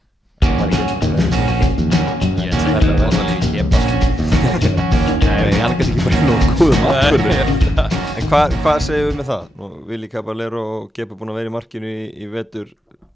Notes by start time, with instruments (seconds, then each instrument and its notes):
0.42 fingered electric bass D#2, clean electric guitar A#3 C#4 F#4, muted clean electric guitar stroke, kick, closed hi-hat, claves, shekere
0.58 high conga, shekere
0.72 clean electric guitar C#3 C#4 F#4, muted clean electric guitar stroke, snare, closed hi-hat, high conga, low conga, shekere
0.88 closed hi-hat, claves, shekere
1.02 fingered electric bass D#2, clean electric guitar D#3, closed hi-hat, shekere
1.17 fingered electric bass C#2, snare, high conga, shekere
1.32 fingered electric bass A#1, clean electric guitar A#3 C#4 F#4, open hi-hat, low conga, shekere
1.48 clean electric guitar C#4 F#4, claves, shekere
1.62 clean electric guitar C#3, kick, closed hi-hat, shekere
1.78 fingered electric bass D#2, high conga, shekere
1.92 clean electric guitar D#3 A#3 C#4 F#4, snare, closed hi-hat, high conga, claves, shekere
2.07 muted clean electric guitar stroke, shekere
2.21 fingered electric bass F#2, clean electric guitar F#3, closed hi-hat, claves, shekere
2.38 high conga, shekere
2.52 fingered electric bass D#2, clean electric guitar A#3 C#4 F#4, open hi-hat, low conga, shekere
2.67 clean electric guitar D#3, shekere
2.81 fingered electric bass D#2, clean electric guitar D#3, kick, closed hi-hat, claves, shekere
2.98 kick, shekere
3.11 clean electric guitar C#3 A#3 C#4 F#4, snare, closed hi-hat, high conga, shekere
3.27 snare, closed hi-hat, high conga, claves, shekere
3.42 fingered electric bass D#2, clean electric guitar D#3, closed hi-hat, shekere
3.58 fingered electric bass C#2, high conga, shekere
3.71 fingered electric bass A#1, clean electric guitar A#3 C#4 F#4, kick, snare, open hi-hat, low conga, shekere
3.88 clean electric guitar C#4 F#4, closed hi-hat, claves, shekere
4.01 muted clean electric guitar stroke, kick, closed hi-hat, shekere
4.18 fingered electric bass D#2, shekere
4.32 clean electric guitar D#3 A#3 C#4 F#4, kick, snare, closed hi-hat, high conga, low conga, claves, shekere
4.47 clean electric guitar C#3, shekere
4.61 fingered electric bass F#2, clean electric guitar D#3, snare, closed hi-hat, claves, shekere
4.77 clean electric guitar C#4 F#4, high conga, shekere
4.91 fingered electric bass D#2, clean electric guitar A#3 C#4 F#4, kick, open hi-hat, low conga, shekere
5.07 clean electric guitar D#3, closed hi-hat, shekere
5.21 fingered electric bass G#1, clean electric guitar D#3 A#3 C#4 F#4, kick, closed hi-hat, claves, shekere
5.38 high conga, shekere
5.52 clean electric guitar D#3 A#3 C#4 F#4, snare, closed hi-hat, high conga, low conga, shekere
5.68 closed hi-hat, high conga, claves, shekere
5.82 fingered electric bass G#1, clean electric guitar D#3, closed hi-hat, shekere
5.98 fingered electric bass F#1, snare, high conga, shekere
6.12 fingered electric bass D#2, clean electric guitar A#3 C#4 F#4, snare, open hi-hat, low conga, shekere
6.27 clean electric guitar A#3 C#4 F#4, snare, claves, shekere
6.41 clean electric guitar C#3, kick, closed hi-hat, shekere
6.58 fingered electric bass G#1, shekere
6.72 clean electric guitar D#3 A#3 C#4 F#4, snare, closed hi-hat, high conga, claves, shekere
6.88 clean electric guitar C#3, shekere
7.02 fingered electric bass C#2, clean electric guitar D#3, snare, closed hi-hat, claves, shekere
7.17 clean electric guitar A#3 C#4 F#4, high conga, shekere
7.31 fingered electric bass G#1, clean electric guitar D#3 A#3 F#4, muted clean electric guitar stroke, open hi-hat, low conga, shekere
7.47 clean electric guitar C#3, shekere
7.61 fingered electric bass G#1, muted clean electric guitar stroke, kick, snare, closed hi-hat, claves, shekere
7.77 kick, shekere
7.91 clean electric guitar C#3 D#3 A#3 C#4 F#4, snare, closed hi-hat, high conga, shekere
8.07 closed hi-hat, claves, shekere
8.20 fingered electric bass G#1, clean electric guitar D#3, closed hi-hat, shekere
8.37 fingered electric bass F#1, high conga, shekere
8.51 fingered electric bass D#2, clean electric guitar D#3 A#3 C#4 F#4, kick, open hi-hat, low conga, shekere
8.67 clean electric guitar A#3 C#4 F#4, closed hi-hat, claves, shekere
8.81 clean electric guitar C#3, kick, closed hi-hat, shekere
8.96 fingered electric bass G#1, high conga, shekere
9.10 clean electric guitar D#3 A#3 C#4 F#4, kick, snare, closed hi-hat, high conga, low conga, claves, shekere
9.26 clean electric guitar C#3, snare, shekere
9.40 fingered electric bass C#2, clean electric guitar D#3, snare, claves, shekere
9.56 clean electric guitar A#3 F#4, muted clean electric guitar stroke, high conga, shekere
9.70 fingered electric bass G#1, clean electric guitar A#3 C#4 F#4, mid tom, low conga, shekere
9.86 clean electric guitar D#3, floor tom, shekere